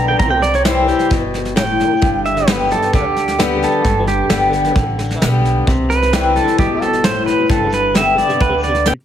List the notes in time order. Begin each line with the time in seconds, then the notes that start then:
Already playing: B1 D3 G3 B3 G4
0.08 G5
0.19 C2 C3 A#5, kick, snare
0.30 G5
0.42 D5, snare
0.54 C#5, snare
0.65 E3 G3 C4 E4 C5, snare, hi-hat pedal
0.88 G4, snare
0.99 snare
1.10 G1 B2, kick, snare
1.34 snare
1.45 snare
1.56 A2 G5, snare, hi-hat pedal
1.80 snare
2.02 G1 G2, kick, snare
2.25 E5, snare
2.37 snare
2.48 D3 G3 B3 G4 B4, snare, hi-hat pedal
2.71 B3 G4 A4, snare
2.82 snare
2.93 D2 D3 G4, kick, snare
3.16 snare
3.28 snare
3.38 D3 G3 B3 G4, snare, hi-hat pedal
3.63 A4, snare
3.85 G1 G2, kick, snare
4.07 G4, snare
4.29 G1 D3 G3 B3 G4, snare, hi-hat pedal
4.53 snare
4.64 snare
4.75 A1 D3, kick, snare
4.99 snare
5.11 snare
5.21 B1 D3 G3 B3 G4, snare, hi-hat pedal
5.45 snare
5.67 C2 C3, kick, snare
5.90 B4, snare
6.02 snare
6.13 E3 G3 C4 E4, snare, hi-hat pedal
6.36 A4, snare
6.48 snare
6.58 G1 B2 G4, kick, snare
6.82 A4, snare
6.93 snare
7.04 A2 C5, snare, hi-hat pedal
7.26 B4, snare
7.50 G1 G2 A4, kick, snare
7.72 B4, snare
7.94 D3 G3 B3 G4 E5, snare, hi-hat pedal
8.18 D5, snare
8.29 snare
8.40 D2 D3 B4, kick, snare
8.63 D5, snare
8.75 snare
8.86 D3 G3 B3 G4 G5, snare, hi-hat pedal